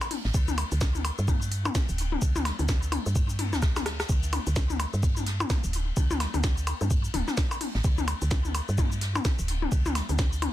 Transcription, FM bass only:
0.25 A1
0.34 D2
0.72 D2
1.19 G2
1.89 D1
2.22 D2
2.59 D2
3.06 G2
3.53 D2
4.09 D2
4.47 D2
4.93 G2
5.64 D1
5.97 D2
6.34 D2
6.81 G2
7.14 D1
7.75 A1
7.84 D2
8.22 D2
8.69 G2
9.39 D1
9.72 D2
10.09 D2

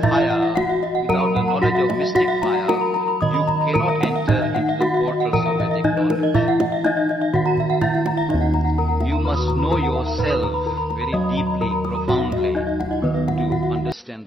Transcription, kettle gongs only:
Already playing: E3
0.04 E4
0.57 E4
1.09 F#3
1.63 E4
2.16 F#4
2.68 E4
3.22 D#3
3.75 E4
4.28 D#4
4.81 E4
5.33 E3
5.85 E4
6.34 E4
6.83 E4
7.34 D#3
7.82 E4
8.29 D#4
8.34 D#2
8.77 E4
9.71 E4
10.18 B4
10.66 E4
11.14 F#3
11.61 E4
12.08 F#4
12.55 E4
13.04 D#3
13.51 E4

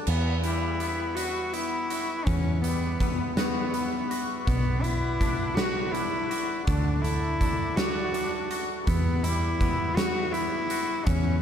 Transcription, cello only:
0.06 B3
0.43 E4
1.15 F#4
1.53 E4
2.25 C#4
2.61 B3
3.36 B3
4.46 B3
4.82 E4
5.55 F#4
5.91 E4
6.66 D4
7.02 E4
7.77 F#4
8.86 B3
9.24 E4
9.96 F#4
10.32 E4
11.06 C#4

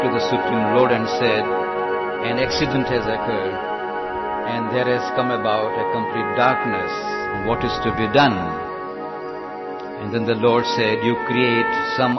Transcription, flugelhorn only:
3.78 D#4
4.75 F#4
5.64 A#4
6.12 G#4
7.04 G#4
7.49 F#4
10.27 A#4
11.17 A4

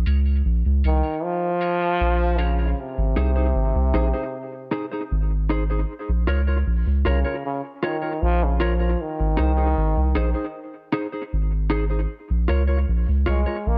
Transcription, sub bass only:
0.06 C#2
0.45 A#1
0.66 C#2
0.84 C2
2.01 A#1
2.98 G#1
3.17 C2
3.55 G#1
3.75 C2
3.94 A#1
5.11 G#1
6.09 A#1
6.28 C#2
6.67 A#1
6.87 C#2
7.06 C2
8.22 A#1
9.20 G#1
9.39 C2
9.77 G#1
9.97 C2
10.16 A#1
11.33 G#1
12.30 A#1
12.49 C#2
12.89 A#1
13.09 C#2
13.28 C2
13.66 A#1

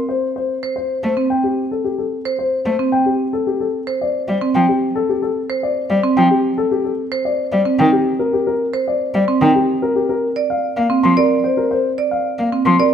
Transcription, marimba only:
0.63 C5
1.17 C4
2.25 C5
2.79 C4
3.87 C5
4.41 C4
5.50 C5
6.04 C4
7.12 C5
7.65 C4
8.73 C5
9.28 C4
10.36 D5
10.90 C4
11.17 D5
11.98 D5
12.52 C4
12.80 D5

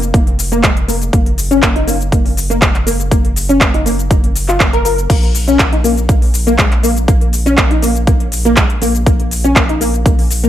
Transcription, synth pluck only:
0.14 A#3
0.52 A#3
0.64 G#3
0.88 A#3
1.13 A#3
1.51 C#4
1.63 A#3
1.76 D#4
1.87 A#3
2.12 A#3
2.50 A#3
2.62 G#3
2.87 A#3
3.11 A#3
3.49 C#4
3.61 A#3
3.74 D#4
3.86 A#3
4.11 A#3
4.49 F4
4.60 A#3
4.73 A#4
4.85 A#4
5.10 A#3
5.48 C#4
5.59 A#3
5.72 D#4
5.84 A#3
6.09 A#3
6.47 A#3
6.59 G#3
6.83 A#3
7.08 A#3
7.46 C#4
7.58 A#3
7.71 D#4
7.83 A#3
8.07 A#3
8.45 A#3
8.57 G#3
8.82 A#3
9.06 A#3
9.44 C#4
9.56 A#3
9.69 D#4
9.81 A#3
10.06 A#3
10.44 A#3

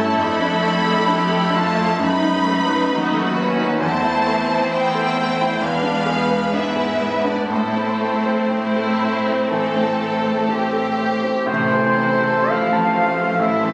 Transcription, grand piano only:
Already playing: G2 A3 E4 A4
0.18 F2
0.41 D4
0.63 A3
0.84 A4
1.08 D4
1.29 A4
1.50 D4
1.75 A3
1.98 F#2
2.21 D#4
2.44 A3
2.67 B4
2.91 D#4
3.14 A4
3.36 B4
3.58 D#4
3.81 E2
4.04 E4
4.26 A3
4.48 C5
4.72 E4
4.95 A4
5.17 C5
5.41 E4
5.62 E2
5.82 D4
6.06 G#3
6.29 B4
6.53 D4
6.76 G#4
7.00 B4
7.24 D4
7.52 A2
7.77 C4
8.01 A3
8.26 C5
8.51 C4
8.76 A4
9.02 C5
9.26 C4
9.51 E3
9.75 C4
10.00 A3
10.23 C5
10.48 C4
10.73 A4
10.98 C5
11.23 C4
11.46 A2
11.71 E3
11.97 C4
12.24 A4
12.48 C5
12.73 A5
12.95 C5
13.19 A4
13.39 A2
13.63 E3

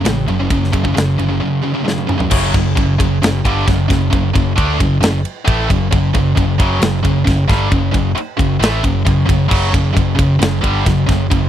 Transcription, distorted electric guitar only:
0.04 F#2 C#3
0.28 F#2 C#3
0.39 F#2 C#3
0.51 F#2 C#3
0.72 F#2 C#3
0.83 F#2 C#3
0.94 F#2 C#3
1.18 F#2 C#3
1.29 F#2 C#3
1.40 F#2 C#3
1.63 F#2 C#3
1.75 F#2 C#3
1.85 F#2 C#3
2.08 F#2 C#3
2.19 F#2 C#3
2.31 F#2 C#3 F#3
2.53 F#2 C#3
2.75 F#2 C#3
2.98 F#2 C#3
3.22 F#2 C#3
3.45 G2 D3 G3
3.67 F#2 C#3
3.88 F#2 C#3
4.11 F#2 C#3
4.34 F#2 C#3
4.56 D3 A3 D4
4.78 F#2 C#3
5.01 F#2 C#3
5.45 A2 E3 A3
5.68 F#2 C#3
5.91 F#2 C#3
6.14 F#2 C#3
6.36 F#2 C#3
6.60 F#2 C#3 F#3
6.80 F#2 C#3
7.03 F#2 C#3
7.24 F#2 C#3
7.48 G2 D3 G3
7.70 F#2 C#3
7.92 F#2 C#3
8.15 muted distorted electric guitar stroke
8.37 F#2 C#3
8.60 A2 E3 A3
8.83 F#2 C#3
9.05 F#2 C#3
9.25 F#2 C#3
9.48 F#2 C#3 F#3
9.71 F#2 C#3
9.94 F#2 C#3
10.15 F#2 C#3
10.39 F#2 C#3
10.61 G2 D3 G3
10.85 F#2 C#3
11.06 F#2 C#3
11.31 F#2 C#3

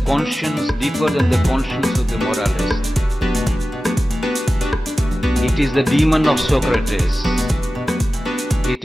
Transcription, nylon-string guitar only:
0.06 E3
0.18 B3
0.44 E3
0.57 D4
0.82 E3
0.94 D4
1.08 D4
1.19 B3
1.33 E3
1.44 E3
1.70 B2
1.83 B3
2.09 E3
2.20 B3
2.45 E3
2.59 D4
2.84 D4
2.96 A3
3.22 B3
3.35 B2
3.47 E3
3.72 B2
3.85 B3
4.10 E3
4.23 B3
4.48 E3
4.61 D4
4.86 D4
4.98 A3
5.23 B3
5.36 B2
5.48 E3
5.74 B2
5.87 B3
6.12 E3
6.24 B3
6.49 E3
6.62 D4
6.88 D4
6.99 A3
7.24 B3
7.38 B2
7.50 E3
7.75 B2
7.88 B3
8.13 E3
8.25 B3
8.50 E3
8.64 D4

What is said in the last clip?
conscience deeper than the conscience of the moralist. It is the demon of Socrates. It